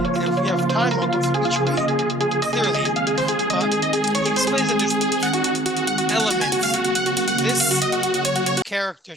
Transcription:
<<
  \new Staff \with { instrumentName = "Supersaw synth" } { \time 4/4 \key aes \mixolydian \tempo 4 = 139 des''16 f'16 f'16 des''16 f'16 f'16 c''16 f'16 bes'16 f'16 f'16 f'16 aes'16 f'16 aes'16 f'16 | ees''16 aes'16 aes'16 r16 aes'16 aes'16 ees''16 aes'16 aes'16 ees''16 aes'16 f''16 aes'16 c''16 aes'16 aes'16 | ees''16 aes'16 aes'16 ees''16 aes'16 aes'16 des''16 aes'16 c''16 aes'16 aes'16 aes'16 aes'16 aes'16 aes'16 aes'16 | ges''16 ges'16 ges'16 r16 ges'16 ges'16 ges''16 ges'16 ges'16 ges''16 ges'16 aes''16 ges'16 f''16 ges'16 ges'16 |
ges''16 ges'16 ges'16 ges''16 ges'16 ges'16 f''16 ges'16 ees''16 ges'16 ges'16 ges'16 des''16 ges'16 des''16 ges'16 | }
  \new Staff \with { instrumentName = "Ambient pad" } { \time 4/4 \key aes \mixolydian <des f bes f'>1 | <ees aes c' aes'>1~ | <ees aes c' aes'>1 | <des ges bes ges'>1~ |
<des ges bes ges'>1 | }
  \new DrumStaff \with { instrumentName = "Drums" } \drummode { \time 4/4 hh16 hh16 hh16 hh16 hh16 hh16 hh16 hh16 hh16 hh16 hh16 hh16 hh16 hh16 hh16 hh16 | hh16 hh16 hh16 hh16 hh16 hh16 hh16 hh16 hh16 hh16 hh16 hh16 hh16 hh16 hh16 hh16 | hh16 hh16 hh16 hh16 hh16 hh16 hh16 hh16 hh16 hh16 hh16 hh16 hh16 hh16 hh16 hh16 | hh16 hh16 hh16 hh16 hh16 hh16 hh16 hh16 hh16 hh16 hh16 hh16 hh16 hh16 hh16 hh16 |
hh16 hh16 hh16 hh16 hh16 hh16 hh16 hh16 hh16 hh16 hh16 hh16 hh16 hh16 hh16 hh16 | }
>>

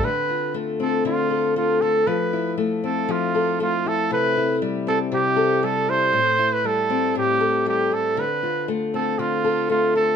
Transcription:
<<
  \new Staff \with { instrumentName = "Trumpet" } { \time 4/4 \key d \dorian \tempo 4 = 118 b'4 r8 a'8 f'4 f'8 a'8 | b'4 r8 a'8 f'4 f'8 a'8 | b'4 r8 a'8 g'4 a'8 c''8~ | c''8. b'16 a'4 g'4 g'8 a'8 |
b'4 r8 a'8 f'4 f'8 a'8 | }
  \new Staff \with { instrumentName = "Steel-string acoustic guitar" } { \time 4/4 \key d \dorian d8 f'8 a8 c'8 d8 a'8 a8 f'8 | f8 e'8 a8 c'8 f8 a'8 a8 e'8 | c8 e'8 g8 c'8 c8 a'8 g8 e'8 | a,8 e'8 g8 c'8 a,8 a'8 g8 e'8 |
d8 f'8 a8 c'8 d8 a'8 a8 f'8 | }
>>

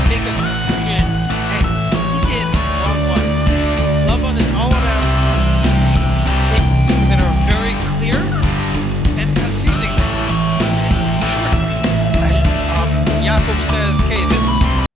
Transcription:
<<
  \new Staff \with { instrumentName = "Lead electric guitar" } { \time 4/4 \key d \major \tempo 4 = 97 r8 fis''2 e''8 cis''8 b'8 | cis''8 d''2 r4 <c'' e''>8 | <c'' e''>8 <c'' e''>8 <e'' g''>8 <e'' g''>8 <e'' g''>8 g''4.~ | g''4. r2 <g' e''>8 |
<cis'' e''>8 <cis'' e''>8 <e'' g''>8 <e'' g''>8 <e'' g''>8 e''4.~ | e''4. r8 d'''8 r16 d'''16 cis'''16 b''16 c'''16 b''16 | }
  \new Staff \with { instrumentName = "Distorted electric guitar" } { \clef bass \time 4/4 \key d \major <a, e a>8 <a, e>8 <a, e>8 <a, e>8 <a, e a>8 <a, e>8 <a, e>8 <a, e>8 | <d a d'>8 <d a>8 <d a>8 <d a d'>8 <d a>8 <d a>8 <d a>8 <c e g>8 | <c e g>8 <c e>8 <c e>8 <c e>8 <c e g>8 <c e>8 <c e>8 <c e>8 | <g, d g>8 <g, d>8 <g, d>8 <g, d g>8 <g, d>8 <g, d>8 <g, d>8 <g, d>8 |
<a, e a>8 <a, e>8 <a, e>8 <a, e>8 <a, e a>8 <a, e>8 <a, e>8 <a, e>8 | <d a d'>8 <d a>8 <d a>8 <d a d'>8 <d a>8 <d a>8 <d a>8 <c e g>8 | }
  \new Staff \with { instrumentName = "Distorted electric guitar" } { \clef bass \time 4/4 \key d \major <a, e a>8 <a, e>8 <a, e>8 <a, e>8 <a, e a>8 <a, e>8 <a, e>8 <a, e>8 | <d a d'>8 <d a>8 <d a>8 <d a d'>8 <d a>8 <d a>8 <d a>8 <c g c'>8 | <c g c'>8 <c g>8 <c g>8 <c g>8 <c g c'>8 <c g>8 <c g>8 <c g>8 | <g, d g>8 <g, d>8 <g, d>8 <g, d g>8 <g, d>8 <g, d>8 <g, d>8 <g, d>8 |
<a, e a>8 <a, e>8 <a, e>8 <a, e>8 <a, e a>8 <a, e>8 <a, e>8 <a, e>8 | <d a d'>8 <d a>8 <d a>8 <d a d'>8 <d a>8 <d a>8 <d a>8 <c g c'>8 | }
  \new Staff \with { instrumentName = "Fingered electric bass" } { \clef bass \time 4/4 \key d \major a,,8 a,,8 a,,4 a,,8 a,,8 a,,8 a,,8 | d,8 d,8 d,4 d,8 d,8 b,,8 c,8 | c,8 c,8 c,4 c,8 c,8 c,8 c,8 | g,,8 g,,8 g,,4 g,,8 g,,8 g,,8 g,,8 |
a,,8 a,,8 a,,4 a,,8 a,,8 a,,8 cis,8 | d,8 d,8 d,4 d,8 d,8 b,,8 c,8 | }
  \new DrumStaff \with { instrumentName = "Drums" } \drummode { \time 4/4 <cymc bd>8 cymr8 <cymr sn>8 <bd cymr>8 cymr8 <bd cymr>8 <cymr sn>8 <bd cymr>8 | <bd cymr>8 cymr8 <cymr sn>8 <bd cymr>8 cymr8 <bd cymr>8 <cymr sn>8 <bd cymr>8 | cymr8 cymr8 <cymr sn>8 <bd cymr>8 cymr8 <bd cymr>8 <cymr sn>8 <bd cymr>8 | <bd cymr>8 cymr8 <cymr sn>8 <bd cymr>8 cymr8 <bd cymr>8 <cymr sn>8 <bd cymr>8 |
<bd cymr>8 cymr8 <cymr sn>8 <bd cymr>8 cymr8 <bd cymr>8 <cymr sn>8 <bd cymr>8 | <bd cymr>8 cymr8 <cymr sn>8 <bd cymr>8 cymr8 <bd cymr>8 <cymr sn>8 <bd cymr>8 | }
>>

